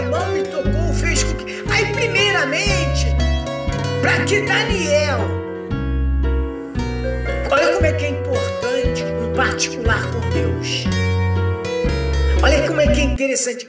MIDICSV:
0, 0, Header, 1, 4, 480
1, 0, Start_track
1, 0, Tempo, 1011804
1, 310, Time_signature, 2, 2, 24, 8
1, 2712, Tempo, 1038062
1, 4632, Tempo, 1001669
1, 6211, End_track
2, 0, Start_track
2, 0, Title_t, "Twelve-string acoustic guitar"
2, 0, Program_c, 0, 25
2, 0, Note_on_c, 0, 71, 58
2, 93, Note_off_c, 0, 71, 0
2, 95, Note_on_c, 0, 67, 60
2, 206, Note_off_c, 0, 67, 0
2, 212, Note_on_c, 0, 66, 62
2, 798, Note_off_c, 0, 66, 0
2, 800, Note_on_c, 0, 68, 63
2, 918, Note_off_c, 0, 68, 0
2, 919, Note_on_c, 0, 70, 63
2, 1037, Note_off_c, 0, 70, 0
2, 1042, Note_on_c, 0, 72, 70
2, 1258, Note_off_c, 0, 72, 0
2, 1281, Note_on_c, 0, 73, 76
2, 1516, Note_off_c, 0, 73, 0
2, 1518, Note_on_c, 0, 76, 82
2, 1635, Note_off_c, 0, 76, 0
2, 1644, Note_on_c, 0, 73, 71
2, 1758, Note_off_c, 0, 73, 0
2, 1766, Note_on_c, 0, 71, 74
2, 1791, Note_off_c, 0, 71, 0
2, 1796, Note_on_c, 0, 70, 60
2, 1820, Note_off_c, 0, 70, 0
2, 1822, Note_on_c, 0, 71, 73
2, 2119, Note_off_c, 0, 71, 0
2, 2120, Note_on_c, 0, 70, 68
2, 2939, Note_off_c, 0, 70, 0
2, 3208, Note_on_c, 0, 70, 63
2, 3533, Note_off_c, 0, 70, 0
2, 3535, Note_on_c, 0, 73, 53
2, 3564, Note_off_c, 0, 73, 0
2, 3570, Note_on_c, 0, 71, 64
2, 3907, Note_off_c, 0, 71, 0
2, 3931, Note_on_c, 0, 73, 75
2, 4048, Note_off_c, 0, 73, 0
2, 4057, Note_on_c, 0, 71, 69
2, 4685, Note_off_c, 0, 71, 0
2, 4711, Note_on_c, 0, 73, 60
2, 4747, Note_off_c, 0, 73, 0
2, 4753, Note_on_c, 0, 71, 57
2, 4790, Note_off_c, 0, 71, 0
2, 4802, Note_on_c, 0, 70, 60
2, 4836, Note_off_c, 0, 70, 0
2, 4844, Note_on_c, 0, 71, 62
2, 4879, Note_off_c, 0, 71, 0
2, 5134, Note_on_c, 0, 70, 88
2, 5482, Note_off_c, 0, 70, 0
2, 5484, Note_on_c, 0, 71, 79
2, 5598, Note_off_c, 0, 71, 0
2, 5600, Note_on_c, 0, 70, 74
2, 5712, Note_off_c, 0, 70, 0
2, 5718, Note_on_c, 0, 70, 80
2, 5824, Note_off_c, 0, 70, 0
2, 5840, Note_on_c, 0, 71, 86
2, 6211, Note_off_c, 0, 71, 0
2, 6211, End_track
3, 0, Start_track
3, 0, Title_t, "Nylon-string guitar"
3, 0, Program_c, 1, 24
3, 0, Note_on_c, 1, 54, 45
3, 67, Note_on_c, 1, 71, 37
3, 69, Note_on_c, 1, 73, 33
3, 71, Note_on_c, 1, 74, 39
3, 259, Note_off_c, 1, 71, 0
3, 261, Note_off_c, 1, 73, 0
3, 262, Note_off_c, 1, 74, 0
3, 295, Note_off_c, 1, 54, 0
3, 308, Note_on_c, 1, 56, 51
3, 546, Note_on_c, 1, 66, 38
3, 550, Note_on_c, 1, 68, 34
3, 553, Note_on_c, 1, 72, 43
3, 773, Note_off_c, 1, 56, 0
3, 788, Note_on_c, 1, 51, 51
3, 931, Note_off_c, 1, 66, 0
3, 934, Note_off_c, 1, 68, 0
3, 934, Note_off_c, 1, 72, 0
3, 1027, Note_on_c, 1, 66, 38
3, 1029, Note_on_c, 1, 68, 36
3, 1032, Note_on_c, 1, 72, 43
3, 1219, Note_off_c, 1, 66, 0
3, 1220, Note_off_c, 1, 68, 0
3, 1221, Note_off_c, 1, 72, 0
3, 1252, Note_off_c, 1, 51, 0
3, 1266, Note_on_c, 1, 49, 60
3, 1508, Note_on_c, 1, 59, 39
3, 1509, Note_on_c, 1, 61, 37
3, 1510, Note_on_c, 1, 64, 45
3, 1731, Note_off_c, 1, 49, 0
3, 1746, Note_on_c, 1, 49, 55
3, 1891, Note_off_c, 1, 59, 0
3, 1892, Note_off_c, 1, 61, 0
3, 1893, Note_off_c, 1, 64, 0
3, 1981, Note_on_c, 1, 59, 38
3, 1983, Note_on_c, 1, 61, 39
3, 1986, Note_on_c, 1, 64, 45
3, 2174, Note_off_c, 1, 59, 0
3, 2176, Note_off_c, 1, 61, 0
3, 2177, Note_off_c, 1, 64, 0
3, 2211, Note_off_c, 1, 49, 0
3, 2222, Note_on_c, 1, 54, 58
3, 2460, Note_on_c, 1, 64, 38
3, 2463, Note_on_c, 1, 66, 34
3, 2466, Note_on_c, 1, 70, 43
3, 2693, Note_off_c, 1, 54, 0
3, 2708, Note_on_c, 1, 61, 46
3, 2852, Note_off_c, 1, 64, 0
3, 2853, Note_off_c, 1, 66, 0
3, 2854, Note_off_c, 1, 70, 0
3, 2949, Note_on_c, 1, 64, 37
3, 2951, Note_on_c, 1, 66, 33
3, 2955, Note_on_c, 1, 70, 43
3, 3144, Note_off_c, 1, 64, 0
3, 3145, Note_off_c, 1, 66, 0
3, 3147, Note_off_c, 1, 70, 0
3, 3178, Note_off_c, 1, 61, 0
3, 3189, Note_on_c, 1, 59, 50
3, 3432, Note_off_c, 1, 59, 0
3, 3434, Note_on_c, 1, 71, 38
3, 3436, Note_on_c, 1, 73, 35
3, 3437, Note_on_c, 1, 74, 42
3, 3679, Note_on_c, 1, 54, 50
3, 3821, Note_off_c, 1, 71, 0
3, 3823, Note_off_c, 1, 73, 0
3, 3823, Note_off_c, 1, 74, 0
3, 3918, Note_on_c, 1, 71, 38
3, 3921, Note_on_c, 1, 73, 36
3, 3923, Note_on_c, 1, 74, 41
3, 4109, Note_off_c, 1, 71, 0
3, 4111, Note_off_c, 1, 73, 0
3, 4112, Note_off_c, 1, 74, 0
3, 4143, Note_off_c, 1, 54, 0
3, 4161, Note_on_c, 1, 52, 56
3, 4388, Note_on_c, 1, 62, 40
3, 4390, Note_on_c, 1, 64, 37
3, 4390, Note_on_c, 1, 67, 44
3, 4616, Note_off_c, 1, 52, 0
3, 4623, Note_on_c, 1, 47, 55
3, 4769, Note_off_c, 1, 62, 0
3, 4770, Note_off_c, 1, 64, 0
3, 4771, Note_off_c, 1, 67, 0
3, 4860, Note_on_c, 1, 62, 43
3, 4863, Note_on_c, 1, 64, 38
3, 4866, Note_on_c, 1, 67, 47
3, 5055, Note_off_c, 1, 62, 0
3, 5056, Note_off_c, 1, 64, 0
3, 5059, Note_off_c, 1, 67, 0
3, 5091, Note_off_c, 1, 47, 0
3, 5103, Note_on_c, 1, 54, 63
3, 5343, Note_on_c, 1, 64, 45
3, 5345, Note_on_c, 1, 66, 39
3, 5348, Note_on_c, 1, 70, 50
3, 5568, Note_off_c, 1, 54, 0
3, 5584, Note_on_c, 1, 49, 60
3, 5728, Note_off_c, 1, 64, 0
3, 5729, Note_off_c, 1, 66, 0
3, 5730, Note_off_c, 1, 70, 0
3, 5824, Note_on_c, 1, 64, 46
3, 5827, Note_on_c, 1, 66, 43
3, 5828, Note_on_c, 1, 73, 51
3, 6018, Note_off_c, 1, 64, 0
3, 6018, Note_off_c, 1, 66, 0
3, 6020, Note_off_c, 1, 73, 0
3, 6051, Note_off_c, 1, 49, 0
3, 6069, Note_on_c, 1, 59, 66
3, 6211, Note_off_c, 1, 59, 0
3, 6211, End_track
4, 0, Start_track
4, 0, Title_t, "Upright bass"
4, 0, Program_c, 2, 32
4, 0, Note_on_c, 2, 42, 61
4, 142, Note_off_c, 2, 42, 0
4, 308, Note_on_c, 2, 32, 65
4, 620, Note_off_c, 2, 32, 0
4, 786, Note_on_c, 2, 34, 63
4, 1098, Note_off_c, 2, 34, 0
4, 1263, Note_on_c, 2, 37, 70
4, 1576, Note_off_c, 2, 37, 0
4, 1741, Note_on_c, 2, 43, 68
4, 2054, Note_off_c, 2, 43, 0
4, 2224, Note_on_c, 2, 42, 63
4, 2539, Note_off_c, 2, 42, 0
4, 2706, Note_on_c, 2, 36, 66
4, 3022, Note_off_c, 2, 36, 0
4, 3192, Note_on_c, 2, 35, 61
4, 3508, Note_off_c, 2, 35, 0
4, 3677, Note_on_c, 2, 42, 69
4, 3989, Note_off_c, 2, 42, 0
4, 4156, Note_on_c, 2, 40, 72
4, 4463, Note_off_c, 2, 40, 0
4, 4625, Note_on_c, 2, 41, 73
4, 4938, Note_off_c, 2, 41, 0
4, 5104, Note_on_c, 2, 42, 77
4, 5415, Note_off_c, 2, 42, 0
4, 5578, Note_on_c, 2, 37, 76
4, 5893, Note_off_c, 2, 37, 0
4, 6064, Note_on_c, 2, 35, 79
4, 6211, Note_off_c, 2, 35, 0
4, 6211, End_track
0, 0, End_of_file